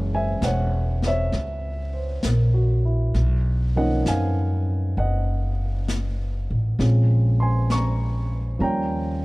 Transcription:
Already playing: upright bass F#1, grand piano E3 G#3 A#3 C#4
0.15 grand piano E5 G#5
0.42 upright bass E1, grand piano C#5 F#5, snare, hi-hat pedal
1.02 snare
1.07 grand piano C#5 E5
1.32 upright bass C#2, brush sweep, snare
1.93 grand piano C5
2.23 upright bass A#1, grand piano A#4, snare, hi-hat pedal
2.54 grand piano F#4
2.85 grand piano E4
3.14 upright bass B1, brush sweep, snare
3.76 grand piano D#3 F3 A#3 C#4 D#5 F#5
4.06 upright bass F#2, grand piano F5 G#5, snare, hi-hat pedal
4.97 upright bass F#1, grand piano D#5 F#5, brush sweep
5.88 snare, hi-hat pedal
6.50 upright bass A1
6.79 upright bass A#1, grand piano F3 G#3 C4 C#4, brush sweep, snare
7.40 grand piano G#5 C6
7.70 grand piano C#6, snare, hi-hat pedal
7.74 grand piano A#5
8.59 upright bass D#2, grand piano F3 G3 A#3 C#4 A#5, brush sweep
8.63 grand piano G5

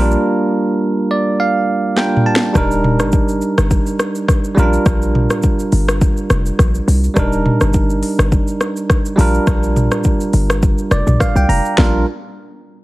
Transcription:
Already playing: 808-style bass A#1, tine electric piano G3 A#3 F4
0.00 tine electric piano D4 A#4
0.11 shaker
1.11 tine electric piano D5
1.40 tine electric piano F5
1.96 tine electric piano G3 A#3 D4 F4 A#4 G5, snare
2.17 mid tom
2.26 tine electric piano A5
2.36 snare
2.53 808-style bass D#1, tine electric piano G3 D4 D#4, kick, cross-stick, shaker
2.58 tine electric piano A#4
2.71 shaker
2.84 mid tom
2.99 808-style bass G1, cross-stick, shaker
3.12 kick, shaker
3.29 shaker
3.41 shaker
3.58 808-style bass G1, cross-stick, shaker
3.71 kick, shaker
3.86 shaker
3.99 cross-stick, shaker
4.15 shaker
4.28 kick, cross-stick, shaker
4.44 shaker
4.54 808-style bass A#1, tine electric piano G3 C#4 F4, shaker
4.60 tine electric piano D4 A#4
4.73 shaker
4.86 808-style bass A#1, kick, cross-stick, shaker
5.02 shaker
5.15 mid tom
5.30 cross-stick, shaker
5.43 kick, shaker
5.59 shaker
5.72 808-style bass G1, open hi-hat, shaker
5.88 cross-stick, shaker
6.01 kick, shaker
6.17 shaker
6.30 808-style bass F1, cross-stick, shaker
6.46 shaker
6.59 808-style bass A#1, kick, cross-stick, shaker
6.75 shaker
6.88 808-style bass C2, open hi-hat, shaker
7.04 shaker
7.14 808-style bass D#1, tine electric piano G3 D4 D#4, kick, cross-stick, shaker
7.19 tine electric piano A#4
7.32 shaker
7.46 mid tom
7.61 808-style bass G1, cross-stick, shaker
7.73 kick, shaker
7.90 shaker
8.03 open hi-hat, shaker
8.19 808-style bass G1, cross-stick, shaker
8.32 kick, shaker
8.48 shaker
8.61 cross-stick, shaker
8.77 shaker
8.90 kick, cross-stick, shaker
9.05 shaker
9.16 808-style bass A#1, tine electric piano G3 D4 F4, open hi-hat, shaker
9.21 tine electric piano A#4
9.34 shaker
9.47 808-style bass A#1, kick, cross-stick, shaker
9.63 shaker
9.76 mid tom, shaker
9.91 cross-stick, shaker
10.04 kick, shaker
10.21 shaker
10.33 808-style bass G1, open hi-hat, shaker
10.50 cross-stick, shaker
10.63 kick, shaker
10.78 shaker
10.91 808-style bass F1, tine electric piano D5, cross-stick, shaker
11.07 808-style bass A#1, mid tom, shaker
11.20 tine electric piano F5, kick, cross-stick, shaker
11.36 808-style bass C2, tine electric piano G5, shaker
11.49 808-style bass F1, tine electric piano A#5, open hi-hat
11.65 shaker
11.78 808-style bass A#1, tine electric piano G3 D4 F4 A#4, kick, snare

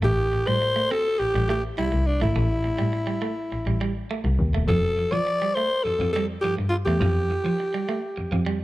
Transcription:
0.02 double bass A1, clean electric guitar A3, alto saxophone G4
0.33 double bass A2, muted clean electric guitar stroke
0.47 double bass A2, clean electric guitar G3, alto saxophone C5
0.62 muted clean electric guitar stroke
0.76 clean electric guitar A3
0.91 clean electric guitar C4, alto saxophone A4
1.19 double bass A1, alto saxophone G4, muted clean electric guitar stroke
1.35 double bass A1, clean electric guitar G3
1.49 clean electric guitar A3, alto saxophone G4
1.78 double bass C2, clean electric guitar G3, alto saxophone E4
1.92 double bass C2, muted clean electric guitar stroke
2.07 alto saxophone D4
2.21 double bass G#1, clean electric guitar A3, alto saxophone E4
2.36 double bass A1, clean electric guitar A3
2.64 double bass A2, muted clean electric guitar stroke
2.78 double bass A2, clean electric guitar G3
2.93 muted clean electric guitar stroke
3.07 clean electric guitar G3
3.22 clean electric guitar A3
3.52 double bass A1, muted clean electric guitar stroke
3.67 double bass A1, clean electric guitar G3
3.81 clean electric guitar G3
4.11 clean electric guitar A3
4.25 double bass C2, muted clean electric guitar stroke
4.39 double bass D#2
4.53 double bass E1, clean electric guitar A3
4.68 double bass F2, clean electric guitar F3, alto saxophone A4
4.97 double bass F3, muted clean electric guitar stroke
5.12 double bass F3, clean electric guitar F3, alto saxophone D5
5.27 muted clean electric guitar stroke
5.42 clean electric guitar G3
5.55 clean electric guitar A3, alto saxophone C5
5.84 double bass F2, alto saxophone A4, muted clean electric guitar stroke
6.00 double bass F2, clean electric guitar F3
6.13 clean electric guitar G3, alto saxophone A4
6.41 double bass G2, clean electric guitar F3, alto saxophone G4
6.58 double bass G2, muted clean electric guitar stroke
6.69 alto saxophone F4
6.85 double bass E2, clean electric guitar A3, alto saxophone G4
7.00 double bass F2, clean electric guitar F3
7.30 double bass F3, muted clean electric guitar stroke
7.45 double bass F3, clean electric guitar F3
7.60 muted clean electric guitar stroke
7.74 clean electric guitar G3
7.89 clean electric guitar A3
8.18 double bass F2, muted clean electric guitar stroke
8.32 double bass F2, clean electric guitar F3
8.46 clean electric guitar G3

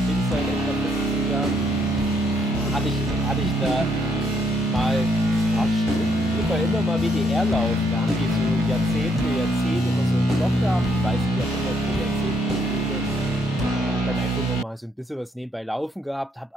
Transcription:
Already playing: fingered electric bass B1, distorted electric guitar B2 F#3 B3
0.31 fingered electric bass C#1, distorted electric guitar C#2 G#2 C#3, kick, open hi-hat
0.87 fingered electric bass G#1, open hi-hat
1.42 fingered electric bass E1, snare, open hi-hat
1.98 distorted electric guitar C#2 G#2 C#3, kick, open hi-hat
2.53 fingered electric bass C#1, open hi-hat
3.08 distorted electric guitar C#2 G#2 C#3, kick, open hi-hat
3.63 fingered electric bass G#1, distorted electric guitar C#2 G#2, snare, open hi-hat
3.67 distorted electric guitar C#3
4.21 open hi-hat
4.75 fingered electric bass A1, distorted electric guitar A2 E3 A3, kick, open hi-hat
5.32 open hi-hat
5.87 fingered electric bass E2, snare, open hi-hat
6.41 distorted electric guitar A2 E3 A3, kick, open hi-hat
6.97 fingered electric bass E2, open hi-hat
7.51 distorted electric guitar A2 E3 A3, kick, open hi-hat
8.05 fingered electric bass A#1, distorted electric guitar A2 E3 A3, snare, open hi-hat
8.63 open hi-hat
9.17 fingered electric bass B1, distorted electric guitar B2 F#3 B3, kick, open hi-hat
9.73 fingered electric bass F#2, open hi-hat
10.29 fingered electric bass D#2, snare, open hi-hat
10.84 distorted electric guitar B2 F#3 B3, kick, open hi-hat
11.38 fingered electric bass C#1, distorted electric guitar C#2 G#2 C#3, open hi-hat
11.94 kick, open hi-hat
12.49 fingered electric bass G#1, snare, open hi-hat
13.04 distorted electric guitar C#2 G#2 C#3, open hi-hat
13.59 fingered electric bass B1, distorted electric guitar B2 F#3, kick, crash
13.63 distorted electric guitar B3
14.15 open hi-hat

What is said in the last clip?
bin seit etwa 50 Jahren, äh, hatte, ich, hatte ich da mal ein paar Stunden nebenbei immer mal WDR laufen. Da haben die so Jahrzehnt für Jahrzehnt immer so einen Blog gehabt. Ich weiß nicht, ob immer pro Jahrzehnt eine Stunde. Und Ich habe dann einfach immer mal so ein bisschen was nebenbei laufen gehabt, habe